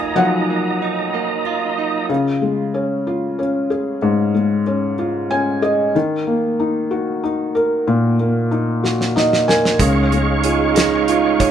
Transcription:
Already playing: D#2 F#3 A#3 D#4 F4 D#5 G#5 A#5
0.16 F3 F#3 D#4 F#5
0.50 A#3
0.82 D#4
1.14 A#3
1.46 F4
1.78 D#4
2.09 C#3
2.42 G#3
2.74 C#4
3.07 F4
3.39 C#4
3.70 G#4
4.02 G#2
4.34 G#3
4.67 C#4
4.99 F4
5.31 C#4 G#5
5.62 G#4 D#5
5.95 D#3
6.27 A#3
6.60 D#4
6.91 F#4
7.24 D#4
7.55 A#4
7.87 A#2
8.19 A#3
8.51 D#4
8.84 F#4, snare
9.01 snare
9.16 D#4 D#5, snare
9.33 snare
9.48 A#4 G#5, snare
9.65 snare
9.79 C#2 C#3 G#3 D#4 G#4 C#5 F5 C#6, kick, closed hi-hat
10.11 G#3, closed hi-hat
10.44 C#4 F4, closed hi-hat
10.75 G#3 G#4, snare, closed hi-hat
11.08 F4, closed hi-hat
11.40 C#4 C#5, kick, closed hi-hat

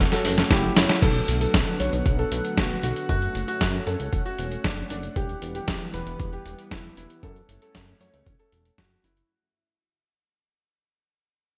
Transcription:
Already playing: A3 C#4 F#4
0.12 F#4 A4, snare, closed hi-hat
0.25 F#1, open hi-hat
0.38 snare, closed hi-hat
0.51 F#1 E4 G4, kick, snare, closed hi-hat
0.64 closed hi-hat
0.77 F#1 C#4 E4, snare, open hi-hat
0.89 snare, closed hi-hat
1.02 B1 D3 F#3 A3 B3 A4 F#5, kick, closed hi-hat, crash
1.15 closed hi-hat
1.28 B1, closed hi-hat
1.41 A4, closed hi-hat
1.54 B1, kick, snare, closed hi-hat
1.67 closed hi-hat
1.80 B1 C#5, closed hi-hat
1.93 B1, closed hi-hat
2.06 B1, kick, closed hi-hat
2.19 A4, closed hi-hat
2.32 B1, closed hi-hat
2.45 closed hi-hat
2.57 B1 F#4, kick, snare, closed hi-hat
2.71 closed hi-hat
2.83 B1 F#4, closed hi-hat
2.96 closed hi-hat
3.09 F#2 C#4 F#4, kick, closed hi-hat
3.22 closed hi-hat
3.35 F#1, closed hi-hat
3.48 F#4, closed hi-hat
3.61 F#2, kick, snare, closed hi-hat
3.74 closed hi-hat
3.87 F#2 A4, closed hi-hat
4.00 C#2, closed hi-hat
4.13 E1, kick, closed hi-hat
4.26 F#4, closed hi-hat
4.39 E1, closed hi-hat
4.51 closed hi-hat
4.64 F#1 D4, kick, snare, closed hi-hat
4.77 closed hi-hat
4.90 F#1 D4, closed hi-hat
5.03 closed hi-hat
5.16 E1 E3 G3 B3 G4, kick, closed hi-hat
5.29 closed hi-hat
5.42 E1, closed hi-hat
5.55 G4, closed hi-hat
5.68 E1, kick, snare, closed hi-hat
5.81 closed hi-hat
5.94 E1 B4, closed hi-hat
6.07 E1, closed hi-hat
6.20 E1, kick, closed hi-hat
6.33 G4, closed hi-hat
6.46 E1, closed hi-hat
6.59 closed hi-hat
6.71 E1 E4, kick, snare, closed hi-hat
6.84 closed hi-hat
6.97 E1 E4, closed hi-hat
7.10 closed hi-hat
7.23 F#2 A3 C#4 A4, kick, closed hi-hat
7.36 closed hi-hat
7.49 F#1, closed hi-hat
7.62 A4, closed hi-hat
7.75 F#2, kick, snare, closed hi-hat
7.88 closed hi-hat
8.01 F#2 C#5, closed hi-hat
8.14 C#2, closed hi-hat
8.27 E1, kick, closed hi-hat
8.39 A4, closed hi-hat
8.52 E1, closed hi-hat
8.65 closed hi-hat
8.78 F#1 F#4, kick, snare, closed hi-hat
8.91 closed hi-hat
9.04 F#1 E4, closed hi-hat
9.17 closed hi-hat

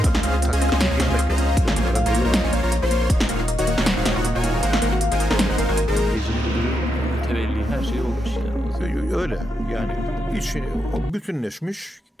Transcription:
0.04 C#2 C4 C#4 G#4 C5 D#5 F5, kick, closed hi-hat
0.14 D#4, snare
0.23 C#2 C4 C#4 G#4 C5 D#5 F5, closed hi-hat
0.34 F4
0.42 C4, closed hi-hat
0.53 C#2 C#4 G#4 C5 D#5 F5 G#5, closed hi-hat
0.61 C4, closed hi-hat
0.72 C#2 C#4 G#4 C5 D#5 G#5, snare
0.81 C4 C#5, snare, closed hi-hat
0.91 C#2 C#4 D#4 G#4 C5 D#5 F5
1.00 C#2 C4 C#4 G#4 C5 D#5 F5, snare, closed hi-hat
1.10 C#2 C#4 F4 G#4 C5 D#5 F5 G#5
1.19 C4, closed hi-hat
1.29 C#2 C#4 G#4 C5 D#5 A#5
1.38 C4 F5, closed hi-hat
1.49 C5
1.57 A#1 A#3 F4 C5 C#5 G#5, kick, closed hi-hat
1.67 C#4 F5, snare
1.76 A#1 A#3 F4 C5 C#5 G#5, closed hi-hat
1.87 F4
1.95 A#3 F5, closed hi-hat
2.06 A#1 A#3 F4 G#4 C5 C#5 A#5, closed hi-hat
2.14 A#3, closed hi-hat
2.25 A#1 A#3 F4 A#4 C5 C#5 D#5 A#5
2.33 A#3, snare, closed hi-hat
2.44 A#1 A#3 C#4 F4 C5 C#5 G#5
2.53 A#1 A#3 F4 C5 C#5 F5, closed hi-hat
2.63 A#1 A#3 F4 C5 C#5 A#5
2.72 A#3, closed hi-hat
2.82 A#1 A#3 F4 G#4 C5 C#5 C6
2.91 A#3, closed hi-hat
3.01 A#4
3.10 D#1 D#3 A#3 D#4 F#4 C#5 D#5 F5, kick, closed hi-hat
3.20 D#4, snare
3.29 D#1 D#3 A#3 D#4 F#4 C#5 D#5 F5, closed hi-hat
3.39 F4
3.48 A#3, closed hi-hat
3.59 D#1 D#3 D#4 F#4 C#5 D#5 F#5, closed hi-hat
3.67 A#3, closed hi-hat
3.77 D#1 D#3 D#4 F#4 A#4 C#5 F#5, snare
3.86 A#3 C5, snare, closed hi-hat
3.97 D#1 D#3 D#4 F#4 C#5 F5
4.05 D#1 D#3 A#3 D#4 F#4 C#5 D#5, snare, closed hi-hat
4.16 D#1 D#3 D#4 F4 F#4 C#5 D#5 F#5
4.25 A#3, closed hi-hat
4.35 D#1 D#3 D#4 F#4 C#5 G#5
4.43 A#3 F5, closed hi-hat
4.54 A#4
4.63 G#1 G#3 A#3 D#4 A#4 C5 F#5, closed hi-hat
4.73 D#4 F5, snare
4.82 G#1 G#3 A#3 D#4 A#4 C5 F#5, closed hi-hat
4.92 F#4
5.01 A#3 F5, closed hi-hat
5.11 G#1 G#3 D#4 G#4 A#4 C5 G#5, closed hi-hat
5.20 A#3, closed hi-hat
5.30 G#1 G#3 D#4 A#4 C5 G#5, snare
5.39 A#3, snare, closed hi-hat
5.50 G#1 G#3 D#4 A#4 C5 F#5
5.58 G#1 G#3 A#3 D#4 A#4 C5 F5, closed hi-hat
5.69 G#1 G#3 D#4 F#4 A#4 C5 G#5
5.77 A#3, closed hi-hat
5.87 G#1 G#3 D#4 G#4 A#4 C5 A#5
5.96 A#3, closed hi-hat
6.07 A#4
6.15 C#2 F3 C4 D#4, downlifter
6.26 D#4
6.34 C4
6.45 F4
6.54 C4
6.64 G#4
6.73 C4
6.83 C5
6.92 C4
7.02 D#4
7.11 C4
7.21 F4
7.30 C4
7.40 G#4
7.49 C4
7.60 C5
7.68 A#1 G#3 A#3 C#4
7.79 C#4
7.87 A#3
7.98 F4
8.07 A#3
8.17 G#4
8.26 A#3
8.36 A#4
8.45 A#3
8.55 C#4
8.64 A#3
8.74 F4
8.83 A#3
8.94 G#4
9.02 A#3
9.12 A#4
9.21 D#1 C#3 F#3 A#3 F4
9.32 D#4
9.40 A#3
9.51 F4
9.59 A#3
9.70 F#4
9.79 A#3
9.89 A#4
9.98 A#3
10.08 D#4
10.17 A#3
10.27 F4
10.36 A#3
10.47 F#4
10.55 A#3
10.66 A#4
10.74 G#1 C3 A#3 F#4
10.85 D#4
10.93 A#3
11.04 F#4

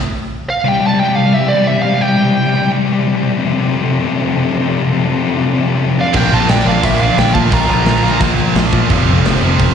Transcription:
0.50 F5
0.64 C3 E3 G3 E4 G4
0.68 C3 G5
0.73 G3
0.79 C3 G3
0.87 C3 G3 A5
0.94 C3 G3
1.00 C3 G3 G5
1.08 C3 G3
1.15 C3 G3 F5
1.24 C3 G3
1.32 C3 G3 E5
1.39 C3 G3
1.47 C3 G3 D5
1.55 C3 G3
1.62 C3 G3
1.67 C3 G3 E5
1.77 C3 G3
1.82 C3 G3 F5
1.92 C3 G3
2.00 C3 G3 G5
2.08 C3 G3
2.15 C3 G3
2.23 C3 G3
2.31 C3 G3
2.38 C3 G3
2.47 C3 G3
2.53 C3 G3
2.61 C3 G3
2.69 C3 G3
2.77 C3 G3
2.84 C3 G3
2.92 C3 G3
2.98 C3 G3
3.08 C3 G3
3.14 C3 G3
3.23 C3 G3
3.30 C3 G3
3.37 F2 C3 F3 A3 F4 A4
3.45 F2 C3
3.52 F2 C3
3.61 F2 C3
3.67 F2 C3
3.76 F2 C3
3.83 F2 C3
3.91 F2 C3
3.99 F2 C3
4.06 F2 C3
4.14 F2 C3
4.21 F2 C3
4.29 F2 C3
4.37 F2 C3
4.44 F2 C3
4.52 F2 C3
4.59 F2 C3
4.68 F2 C3
4.76 F2 C3
4.83 F2 C3
4.92 F2 C3
4.99 F2 C3
5.07 F2 C3
5.15 F2 C3
5.22 F2 C3
5.30 F2 C3
5.37 F2 C3
5.45 F2 C3
5.53 F2 C3
5.60 F2 C3
5.67 F2 C3
5.76 F2 C3
5.82 F2 C3
5.91 F2 C3
5.98 F2 C3 D4 F5
6.06 F2 C3
6.13 A#1 A#2 D3 F3 A#3 D4 F4 A#4 G5, kick, crash
6.23 A#2 F3
6.31 A#1 A#2 F3 F4 A5
6.39 A#2 F3
6.46 A#1 A#2 F3 D4 G5, snare, open hi-hat
6.54 A#2 F3
6.59 A#2 F3, snare
6.64 A#1 A#3 D4 F5
6.69 A#2 F3
6.77 A#2 F3
6.81 A#1 A#3 E5, kick, open hi-hat
6.85 A#2 F3
6.94 A#2 F3
6.99 A#2 F3 D4 F5
7.09 A#2 F3
7.17 A#1 A#2 F3 D4 G5, snare, open hi-hat
7.26 A#2 F3
7.32 A#2 F3 F4 A5, kick
7.40 A#2 F3
7.50 A#1 A#2 F3 A#3 F4 A#5, kick, open hi-hat
7.58 A#2 F3
7.65 A#2 F3
7.69 A#1 A#2
7.74 F3
7.81 A#1 A#2 F3
7.86 A#2 F3, snare, open hi-hat
7.96 A#2 F3, snare
8.02 A#1 A#2 F3 A#3
8.12 A#2 F3
8.20 A#1 A#2 F3, kick, open hi-hat
8.27 A#2 F3
8.35 A#2 F3
8.42 A#2 F3
8.51 A#1 A#2 F3
8.55 A#2 F3, snare, open hi-hat
8.66 A#2 F3
8.73 A#2 F3, kick
8.81 A#2 F3
8.89 F1 F2 C3 F3 A3 A4, kick, open hi-hat
8.97 F2 C3
9.05 F1 F2 C3
9.13 F2 C3
9.20 F2 C3
9.25 F1 F2 C3, snare, open hi-hat
9.35 F2 C3, snare
9.41 F1 F2 C3 F3
9.50 F2 C3
9.58 F1 F2 C3, kick, open hi-hat
9.65 F2 C3

